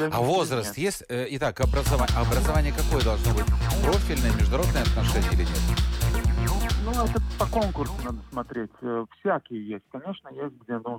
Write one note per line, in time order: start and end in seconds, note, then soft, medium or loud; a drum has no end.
1.62 8.97 F3 medium
1.62 8.97 A#3 medium
1.62 8.97 F4 medium
1.62 kick loud
1.62 closed hi-hat medium
1.62 ride medium
1.62 shaker soft
1.75 snare soft
1.85 2.03 A#1 medium
1.85 1.93 A#2 loud
1.85 snare soft
1.85 open hi-hat loud
1.85 ride medium
1.85 shaker medium
1.99 2.04 A#3 medium
1.99 closed hi-hat soft
1.99 shaker soft
2.08 2.16 A#2 medium
2.08 kick loud
2.08 snare loud
2.08 clap loud
2.08 closed hi-hat soft
2.08 ride medium
2.08 shaker soft
2.22 2.34 A#2 loud
2.22 snare soft
2.32 2.49 A#1 loud
2.32 2.43 G#3 medium
2.32 snare soft
2.32 open hi-hat loud
2.32 ride medium
2.32 shaker medium
2.45 2.53 A#3 medium
2.45 cross-stick medium
2.45 closed hi-hat soft
2.45 shaker medium
2.55 kick loud
2.55 closed hi-hat medium
2.55 ride medium
2.55 shaker soft
2.78 2.95 G#1 loud
2.78 open hi-hat loud
2.78 ride medium
2.78 shaker medium
2.91 2.97 A#2 medium
2.91 closed hi-hat soft
2.91 shaker soft
3.01 kick loud
3.01 snare loud
3.01 clap loud
3.01 closed hi-hat medium
3.01 shaker soft
3.14 3.21 A#1 medium
3.14 ride soft
3.24 3.41 A#1 loud
3.24 3.31 A#2 medium
3.24 open hi-hat loud
3.24 ride medium
3.24 shaker medium
3.37 3.43 A#3 medium
3.37 closed hi-hat medium
3.37 shaker soft
3.47 3.55 A#2 medium
3.47 kick loud
3.47 closed hi-hat medium
3.47 ride medium
3.47 shaker soft
3.61 3.72 A#2 medium
3.61 snare medium
3.70 3.87 A#1 medium
3.70 3.81 G#3 medium
3.70 clap soft
3.70 open hi-hat loud
3.70 ride medium
3.70 shaker medium
3.84 3.92 A#3 medium
3.84 closed hi-hat soft
3.84 shaker soft
3.93 kick loud
3.93 snare loud
3.93 clap loud
3.93 closed hi-hat soft
3.93 shaker soft
4.17 4.34 A#1 loud
4.17 open hi-hat loud
4.17 ride medium
4.17 shaker medium
4.30 4.35 A#2 medium
4.30 cross-stick medium
4.30 snare medium
4.30 closed hi-hat medium
4.30 shaker soft
4.40 kick loud
4.40 closed hi-hat medium
4.40 ride medium
4.40 shaker soft
4.63 4.80 G#1 loud
4.63 4.70 A#2 loud
4.63 open hi-hat loud
4.63 ride medium
4.63 shaker loud
4.76 4.81 A#3 medium
4.76 snare medium
4.76 closed hi-hat soft
4.76 shaker soft
4.86 4.93 A#2 medium
4.86 kick loud
4.86 snare loud
4.86 clap loud
4.86 closed hi-hat medium
4.86 ride medium
4.99 5.06 A#1 medium
4.99 5.10 A#2 loud
5.08 5.26 A#1 loud
5.08 5.20 G#3 medium
5.08 snare soft
5.08 open hi-hat loud
5.08 ride medium
5.08 shaker medium
5.15 closed hi-hat medium
5.22 5.30 A#3 medium
5.22 snare soft
5.22 closed hi-hat medium
5.22 shaker medium
5.32 kick loud
5.32 closed hi-hat medium
5.32 ride medium
5.32 shaker soft
5.45 snare soft
5.55 5.72 A#1 medium
5.55 snare soft
5.55 open hi-hat loud
5.55 ride medium
5.55 shaker medium
5.68 5.74 A#2 medium
5.68 closed hi-hat soft
5.68 shaker soft
5.77 kick loud
5.77 snare loud
5.77 clap loud
5.77 closed hi-hat soft
5.77 shaker soft
5.91 snare medium
6.01 6.18 A#1 loud
6.01 6.08 A#2 loud
6.01 snare soft
6.01 open hi-hat loud
6.01 ride medium
6.01 shaker medium
6.14 6.20 A#3 medium
6.14 cross-stick medium
6.14 closed hi-hat soft
6.14 shaker medium
6.24 6.32 A#2 medium
6.24 kick loud
6.24 closed hi-hat medium
6.24 ride medium
6.24 shaker soft
6.37 6.49 A#2 medium
6.47 6.64 G#1 loud
6.47 6.58 G#3 medium
6.47 open hi-hat loud
6.47 ride medium
6.47 shaker medium
6.60 6.69 A#3 medium
6.60 closed hi-hat soft
6.60 shaker medium
6.70 kick loud
6.70 snare loud
6.70 clap loud
6.70 closed hi-hat medium
6.70 ride medium
6.70 shaker soft
6.84 6.90 A#1 medium
6.84 ride soft
6.93 7.10 A#1 loud
6.93 open hi-hat loud
6.93 ride medium
6.93 shaker medium
7.00 closed hi-hat medium
7.07 7.12 A#2 medium
7.07 closed hi-hat medium
7.07 shaker soft
7.16 kick loud
7.16 closed hi-hat medium
7.16 ride medium
7.16 shaker soft
7.30 snare medium
7.39 7.57 A#1 medium
7.39 7.47 A#2 loud
7.39 clap soft
7.39 open hi-hat loud
7.39 ride medium
7.39 shaker loud
7.53 7.58 A#3 medium
7.53 closed hi-hat soft
7.53 shaker soft
7.62 7.70 A#2 medium
7.62 kick loud
7.62 snare loud
7.62 clap loud
7.62 closed hi-hat soft
7.62 ride medium
7.62 shaker soft
7.76 7.87 A#2 loud
7.86 8.03 A#1 loud
7.86 7.97 G#3 medium
7.86 open hi-hat loud
7.86 ride medium
7.86 shaker medium
7.99 8.07 A#3 medium
7.99 cross-stick medium
7.99 snare soft
7.99 closed hi-hat soft
7.99 shaker medium
8.09 kick loud
8.09 closed hi-hat medium
8.09 ride medium
8.09 shaker soft
8.32 8.49 A#1 medium
8.32 8.39 A#2 medium
8.32 open hi-hat loud
8.32 ride medium
8.32 shaker loud
8.44 8.51 A#2 medium
8.44 snare medium
8.44 closed hi-hat medium
8.44 shaker soft
8.55 8.70 G#2 medium
8.55 kick loud
8.55 snare loud
8.55 clap loud
8.55 closed hi-hat medium
8.55 shaker soft
8.68 8.75 A#2 loud
8.68 8.80 A#3 loud
8.78 8.95 A#1 loud
8.78 8.93 G#2 medium
8.78 snare soft
8.78 open hi-hat loud
8.78 ride medium
8.78 shaker medium
8.85 closed hi-hat medium
8.90 8.97 A#2 medium
8.90 snare medium
8.90 closed hi-hat medium
8.90 shaker soft